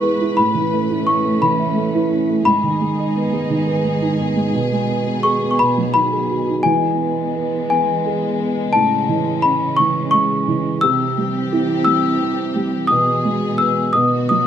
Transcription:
Already playing: E3 G#3 B3 E4 G#4 B4 G#5 C#6
0.02 G#4
0.20 E4
0.37 A2 A3 C#4 B5
0.55 E3
0.73 A3
0.90 E4
1.07 C#4 C#6
1.25 A3
1.42 E3 B5
1.59 E5
1.77 A3
1.95 E4
2.11 C#4
2.29 A3
2.45 G#2 D#3 D#4 G#4 B5
2.63 D#3
2.81 G#3
2.98 D#5
3.15 B3
3.32 G#3
3.50 D#3
3.67 B4
3.84 G#3
4.02 D#4
4.19 B3
4.36 G#3
4.52 B2 B3
4.72 G#3
4.89 B3
5.07 B4
5.23 G#4 C#6
5.42 B3
5.51 C#6
5.59 B2 D#3 B5
5.78 F#3
5.94 D#4 B5
6.12 G#4
6.31 F#4
6.48 D#4
6.63 E3 G#3 B3 G#5
7.01 B3
7.36 B4
7.70 B3 G#5
8.06 G#4
8.40 B3
8.73 A2 C#3 C#4 A5
9.09 E3
9.42 C#4 B5
9.77 E3 C#6
10.11 G#3 C#6
10.48 E3
10.81 C3 E3 C4 G4 E6
11.18 G3
11.52 E4
11.85 G3 E6
12.21 C4
12.56 G3
12.87 B2 B3 G#4 D#6
13.25 G#3
13.58 B4 E6
13.93 B2 D#3 B3 F#4 D#6
14.29 F#3 D#6

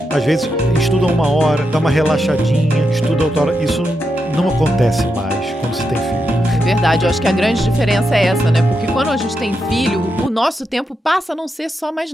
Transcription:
Already playing: D#2 D#5
0.10 C#4 F4 G4 C#5, high bongo, high conga, high timbale, long guiro, claves, maracas
0.26 C5, high bongo, high conga, maracas
0.43 A#4, high bongo, high conga, high timbale, low timbale, short guiro, maracas
0.51 C#4 F4 A#4
0.59 A#1 G4, high timbale, short guiro, claves, maracas
0.75 C#4 F4 G4, high bongo, high conga, high timbale, long guiro, maracas
0.91 high bongo, high conga, maracas
1.07 A#1, high bongo, low bongo, high conga, high timbale, low timbale, short guiro, claves, maracas
1.24 high bongo, high timbale, short guiro, maracas
1.39 C4 D4 G#4, high bongo, high conga, long guiro, maracas
1.56 high bongo, high conga, high timbale, claves, maracas
1.73 D5, high bongo, high conga, high timbale, low timbale, short guiro, maracas
1.82 C4 D4 G#4
1.89 F2, short guiro, maracas
2.05 C4 D4 A#4 C5, high bongo, high conga, low conga, high timbale, long guiro, claves, maracas
2.22 high bongo, high conga, low conga, maracas
2.38 A#1, high bongo, low bongo, high conga, high timbale, low timbale, short guiro, maracas
2.54 D5, high bongo, high conga, short guiro, maracas
2.70 C4 D4 G#4 C5, high bongo, high conga, high timbale, long guiro, claves, maracas
2.87 high bongo, high conga, maracas
3.03 D5, high bongo, high conga, high timbale, low timbale, short guiro, maracas
3.11 C4 D4 G#4
3.19 F2, high timbale, short guiro, claves, maracas
3.36 C4 D4 G#4 C5, high bongo, high conga, high timbale, long guiro, maracas
3.52 F2, high bongo, high conga, maracas
3.68 D#2, high bongo, low bongo, high conga, high timbale, low timbale, short guiro, claves, maracas
3.84 D5, high bongo, high timbale, short guiro, maracas
4.00 C#4 F4 G4 C#5, high bongo, high conga, long guiro, maracas
4.17 high bongo, high conga, high timbale, claves, maracas
4.33 G5, high bongo, high conga, high timbale, low timbale, short guiro, maracas
4.41 C#4 F4 G4
4.49 A#1, short guiro, maracas
4.65 C#4 F4 A#4 F5, high bongo, high conga, low conga, high timbale, long guiro, claves, maracas
4.82 high bongo, high conga, maracas
4.98 D#2, high bongo, low bongo, high conga, high timbale, low timbale, short guiro, maracas
5.14 G5, high bongo, high conga, short guiro, maracas
5.30 C#4 F4 G4 D#5, high bongo, high timbale, long guiro, claves, maracas
5.47 high bongo, high conga, maracas
5.63 G5, high bongo, high conga, high timbale, low timbale, short guiro, maracas
5.71 C#4 F4 G4
5.79 D#2, high timbale, short guiro, claves, maracas
5.94 C#4 F4 G4 F5, high bongo, high conga, high timbale, long guiro, maracas
6.11 C2, high bongo, high conga, maracas
6.28 A#1, high bongo, low bongo, high conga, high timbale, low timbale, short guiro, claves, maracas
6.45 G5, high bongo, high conga, high timbale, short guiro, maracas
6.59 C4 D4 G#4 G#5, high bongo, long guiro, maracas
6.77 high bongo, high conga, high timbale, claves, maracas
6.93 high bongo, high conga, high timbale, low timbale, short guiro, maracas
7.01 C4 D4 G#4
7.09 F2, short guiro, maracas
7.25 C4 D4 G4, high bongo, high conga, low conga, high timbale, long guiro, claves, maracas
7.42 high bongo, high conga, maracas
7.58 A#1 D5, high bongo, low bongo, high conga, high timbale, low timbale, short guiro, maracas
7.74 high bongo, high conga, short guiro, maracas
7.89 C4 D4 G#4 F5, high bongo, high conga, high timbale, long guiro, claves, maracas
8.07 high bongo, high conga, maracas
8.23 high bongo, high conga, high timbale, low timbale, short guiro, maracas
8.31 C4 D4 G#4
8.39 A#2, high timbale, short guiro, claves, maracas
8.55 C4 D4 G#4 F5, high bongo, high conga, high timbale, long guiro, maracas
8.71 G2, high bongo, high conga, maracas
8.88 F2 G#5, high bongo, low bongo, high conga, high timbale, low timbale, short guiro, claves, maracas
9.04 high bongo, high conga, high timbale, short guiro, maracas
9.20 A3 D#4 G4, high bongo, high conga, long guiro, maracas
9.37 high bongo, high conga, high timbale, claves, maracas
9.53 G5, high bongo, high conga, high timbale, low timbale, short guiro, maracas
9.60 A3 D#4 G4
9.69 F2, short guiro, maracas
9.85 A3 D#4 F4 A5, high bongo, high conga, low conga, high timbale, long guiro, claves, maracas
10.02 high bongo, high conga, maracas
10.17 D#2, high bongo, low bongo, high conga, high timbale, low timbale, short guiro, maracas

